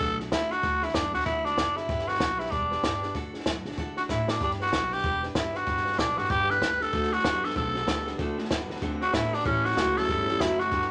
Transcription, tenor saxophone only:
Already playing: A4
0.32 E4
0.52 F#4
0.84 E4
0.95 D4
1.15 F#4
1.25 E4
1.45 D4
1.77 E4
2.08 F#4
2.39 E4
2.51 D4
3.98 F#4
4.10 E4
4.30 D4
4.43 D4
4.62 F#4
4.93 G4
5.37 E4
5.57 F#4
5.99 D4
6.18 F#4
6.31 G4
6.50 B4
6.82 A4
7.13 F#4
7.44 A4
7.57 A4
9.02 F#4
9.14 E4
9.34 D4
9.46 C#4
9.65 F#4
9.97 A4
10.41 E4
10.60 F#4

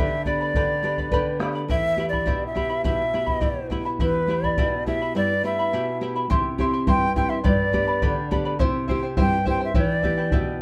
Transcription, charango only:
Already playing: G4 B4 G5
0.00 D5 B5
0.26 B4 D5 G5 B5
0.41 B4 D5 B5
0.56 G4 B4 D5 G5 B5
0.84 B4 D5 G5 B5
0.98 B4 D5 B5
1.13 G4 B4 D5 G5 B5
1.41 B4 D5 G5 B5
1.55 B4 D5 B5
1.70 E4 G4 E5 G5 B5
1.99 E4 E5 G5 B5
2.13 E4 E5 B5
2.27 E4 G4 E5 G5 B5
2.55 E4 E5 G5 B5
2.70 E4 E5 B5
2.84 E4 G4 E5 G5 B5
3.13 E4 E5 G5 B5
3.26 E4 E5 B5
3.41 E4 G4 E5 G5 B5
3.70 E4 E5 G5 B5
3.85 E4 E5 B5
4.00 E4 G4 E5 G5 B5
4.29 E4 E5 G5 B5
4.44 E4 E5 B5
4.58 E4 G4 E5 G5 B5
4.87 E4 E5 G5 B5
5.02 E4 E5 B5
5.16 E4 G4 E5 G5 B5
5.44 E4 E5 G5 B5
5.59 E4 E5 B5
5.73 E4 G4 E5 G5 B5
6.02 E4 E5 G5 B5
6.16 E4 E5 B5
6.30 E4 G4 E5 G5 C6
6.60 E4 E5 G5 C6
6.74 E4 E5 C6
6.87 E4 G4 E5 G5 C6
7.16 E4 E5 G5 C6
7.30 E4 E5 C6
7.44 G4 B4 D5 G5 B5
7.73 B4 D5 G5 B5
7.88 B4 D5 B5
8.02 G4 B4 D5 G5 B5
8.31 B4 D5 G5 B5
8.45 B4 D5 B5
8.59 E4 G4 C5 E5 G5
8.88 E4 C5 E5 G5
9.03 E4 C5 G5
9.17 E4 G4 C5 E5 G5
9.46 E4 C5 E5 G5
9.61 E4 C5 G5
9.75 E4 G4 B4 E5 G5
10.03 E4 B4 E5 G5
10.18 E4 B4 G5
10.32 E4 G4 B4 E5 G5

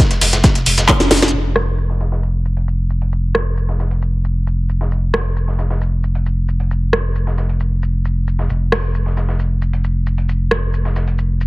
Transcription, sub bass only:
0.11 F1
0.21 F1
0.33 F1
0.55 F1
0.66 F1
0.78 F1
1.00 F1
1.11 F1
1.22 F1
1.33 F1
8.50 F1

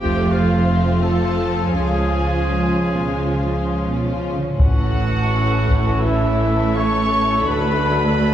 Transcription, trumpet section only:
Already playing: G4
0.30 F4
0.99 A4
1.72 G#4
4.60 F#4
6.03 E4
6.75 C#5
7.45 B4

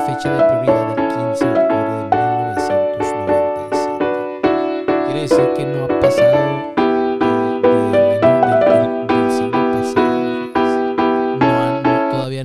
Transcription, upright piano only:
Already playing: D4 E4 A4
0.25 D4 E4 B4
0.68 D4 E4 A4
0.97 C#4 E4 A4
1.41 C#4 E4 F#4
1.69 C#4 E4 A4
2.13 D4 F#4 A4
2.56 D4 F#4 A4
3.00 D4 F#4 A4
3.28 D4 F#4 A4
3.72 D4 F#4 A4
4.00 D4 F#4 B4
4.43 D4 E4 F#4
4.88 D4 E4 F#4
5.31 D4 E4 F4
5.38 F#4
5.89 D4 E4 F#4
6.33 D4 E4 A4
6.77 B3 E4 G4
7.21 B3 E4 G4
7.64 B3 E4 G4
8.22 B3 E4 G4
8.66 B3 E4 G4
9.09 B3 E4 G4
9.53 B3 E4 G4
9.96 B3 E4 F#4
10.55 B3 E4 G4
10.98 B3 E4 G4
11.41 C#4 E4 A4
11.84 C#4 E4 A4

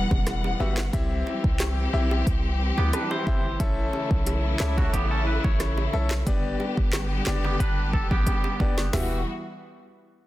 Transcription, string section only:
Already playing: E3 G3 B3 F#5
0.93 E3 C4 G4
3.60 C#3 A3 E4
6.27 D3 G3 B3 G4
8.93 E3 G3 B3 F#4

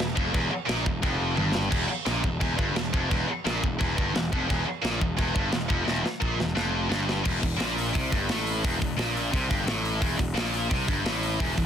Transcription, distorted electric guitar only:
Already playing: E2
0.15 F2
0.33 E2
0.51 muted distorted electric guitar stroke
0.66 A#2
0.84 E2
1.02 F2
1.36 G2
1.70 E2
1.88 muted distorted electric guitar stroke
2.06 A#2
2.23 E2
2.40 E2
2.57 G2
2.76 E2
2.93 F2
3.10 E2
3.28 muted distorted electric guitar stroke
3.45 A#2
3.62 E2
3.79 E2
3.97 G2
4.15 E2
4.32 F2
4.48 E2
4.65 muted distorted electric guitar stroke
4.82 A#2
5.00 E2
5.17 E2
5.35 G2
5.53 E2
5.69 F2
5.85 E2
6.03 muted distorted electric guitar stroke
6.20 A#2
6.38 E2
6.55 F2
6.89 G2
7.24 E2
7.41 E2
7.57 A#2
7.93 C3
8.10 G2
8.29 A2
8.63 E2
8.79 E2
8.97 A#2
9.32 C3
9.48 G2
9.66 A2
10.00 E2
10.17 E2
10.34 A#2
10.69 C3
10.87 G2
11.04 A2
11.39 E2
11.56 E2

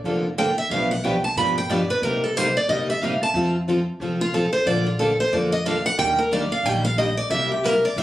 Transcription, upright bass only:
0.04 F1
0.70 B1
1.36 G2
2.02 C2
2.69 G1
3.34 F2
4.00 C2
4.66 A#1
5.32 F2
5.98 D#2
6.63 A#1
7.30 C2
7.96 G1

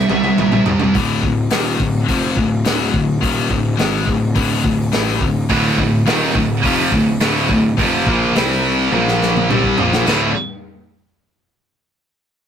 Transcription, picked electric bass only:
0.09 C2
0.38 A#1
0.66 C2
0.95 D1
1.23 D1
1.51 D#1
1.80 D1
2.09 F1
2.37 D1
2.66 D1
2.94 D1
3.22 D#1
3.51 D1
3.79 G#1
4.07 D1
4.36 D1
4.64 D1
4.93 A1
5.21 D1
5.50 D1
5.78 D1
6.06 D#1
6.35 D1
6.64 F1
6.92 D1
7.20 D1
7.49 D1
7.78 F1
8.07 A#1
8.35 C2
8.92 A#1
9.49 C2
9.78 A#1
10.06 D1

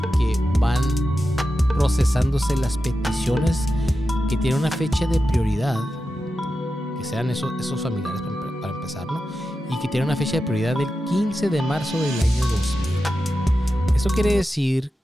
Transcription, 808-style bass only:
Already playing: F#2
0.13 B1
0.45 F#2
0.55 B1
1.07 F#2
1.33 B1
1.59 B1
1.80 B1
2.01 B1
2.22 A1
3.47 A1
3.88 A1
4.92 A1
5.13 A1
5.34 A1
12.22 B1
12.84 F#2
13.47 B1
13.78 F#2
13.88 B1

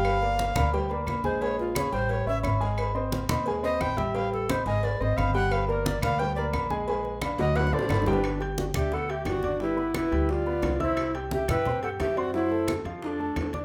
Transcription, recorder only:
Already playing: F5
1.25 C5
1.41 C#5
1.60 F4
1.76 G#4
1.93 C5
2.11 C#5
2.28 E5
3.64 D#5
3.81 G5
3.97 E5
4.15 F5
4.33 A4
4.51 C5
4.66 D#5
4.84 D5
5.01 D#5
5.17 F5
5.35 F#5
5.52 F5
5.68 A#4
5.86 D5
6.02 F5
6.19 G5
6.36 D5
7.40 D#5
7.56 F#5
7.73 D5
8.08 D#4
8.13 D4
8.59 F#4
8.77 G4
8.94 A4
9.10 G4
9.27 F#4
9.62 E4
9.96 E4
10.30 F4 F#4
10.82 E4
11.33 G4
11.50 B4
11.83 A4
12.00 G4
12.18 F#4
12.34 E4
13.03 D4 D#4

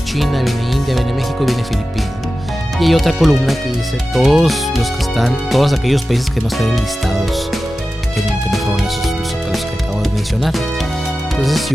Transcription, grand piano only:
Already playing: A#3 C#4 F#4 C#5
0.20 A#3 C#4 F#4 C#5
0.96 A#3 C#4 F#4 C#5
1.22 A#3 C#4 F#4 C#5
1.73 E5
1.98 F#5
2.23 A#4 F#5
2.49 G#5
2.74 C#5 A#5
2.98 C#4 F#4 A#4
3.24 C#4 F#4 A#4
4.50 C#4 F#4 G#4
5.00 C#4 F#4 A#4
5.26 C#4 F#4 G#4
6.52 C#4 F#4 C#5
7.02 E3 E4 G#4 B4
7.27 E4 G#4 A#4
8.53 E4 G#4 B4
9.03 E3 E4 G#4 B4
9.29 E4 G#4 B4
10.55 E4 G#4 B4
10.80 D#3 C#4 D#4 F#4 B4 D#5
11.30 C#4 D#4 F#4 B4 F#5

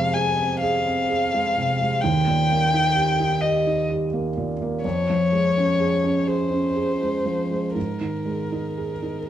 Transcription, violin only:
Already playing: F5
0.13 G#5
0.60 F5
2.01 G5
3.41 D#5
4.83 C#5
6.27 C5
7.75 A#4

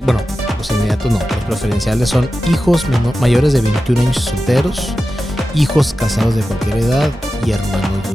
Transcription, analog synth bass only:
0.19 G1
0.29 G#1
0.39 G1
0.59 G1
0.70 G1
0.80 G1
1.00 G1
1.10 G1
1.21 G1
1.41 G1
1.51 G2
1.61 G1
1.82 G1
1.92 G#1
2.02 G1
2.23 G1
2.33 G1
2.43 G1
2.63 G1
2.74 G1
2.84 G1
3.04 G1
3.14 G2
3.25 G1
3.45 G1
3.55 G#1
3.65 G1
3.86 G1
3.96 G1
4.06 G1
4.27 G1
4.37 G1
4.47 G2
4.67 F1
4.78 G1
4.88 G1
5.08 G1
5.18 G#1
5.29 G1
5.49 G1
5.59 G1
5.70 G1
5.90 G1
6.00 G1
6.10 G1
6.31 G1
6.41 G2
6.51 G1
6.72 G1
6.82 G#1
6.92 G1
7.12 G1
7.23 G1
7.33 G1
7.53 G1
7.63 G1
7.74 G1
7.94 G1
8.04 G2

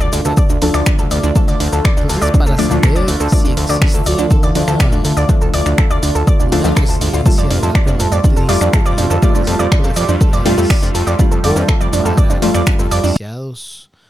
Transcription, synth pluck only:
0.00 D5
0.13 D4
0.25 A4
0.37 D5
0.50 D4
0.62 A4
0.74 D5
0.86 D4
0.99 A4
1.11 D5
1.23 D4
1.36 A4
1.48 D5
1.60 D4
1.73 A4
1.85 D5
1.97 D4
2.09 A4
2.22 D5
2.34 D4
2.46 A4
2.58 D5
2.71 D4
2.83 A4
2.95 D5
3.08 D4
3.20 A4
3.32 D5
3.45 D4
3.57 A4
3.69 D5
3.82 D4
3.94 A4
4.06 D5
4.19 D4
4.31 A4
4.43 D5
4.55 D4
4.68 A4
4.80 D5
4.92 D4
5.04 A4
5.17 D5
5.29 D4
5.41 A4
5.54 D5
5.66 D4
5.78 A4
5.91 D5
6.03 D4
6.15 A4
6.27 D5
6.40 D4
6.52 F4
6.64 F4
6.76 A4
6.89 A4
7.01 D4
7.13 F4
7.26 A4
7.38 D5
7.50 D4
7.63 A4
7.75 D5
7.87 D4
8.00 A4
8.12 D5
8.24 D4
8.36 A4
8.49 D5
8.61 D4
8.73 A4
8.86 D5
8.98 D4
9.10 A4
9.22 D5
9.35 D4
9.47 A4
9.59 D5
9.72 D4
9.84 A4
9.96 D5
10.09 D4
10.21 A4
10.33 D5
10.45 D4
10.58 A4
10.70 D5
10.82 D4
10.95 A4
11.07 D5
11.19 D4
11.31 A4
11.44 D5
11.56 D4
11.68 A4
11.81 D5
11.93 D4
12.05 A4
12.18 D5
12.30 D4
12.42 A4
12.54 D5
12.67 D4
12.79 A4
12.91 D5
13.04 D4

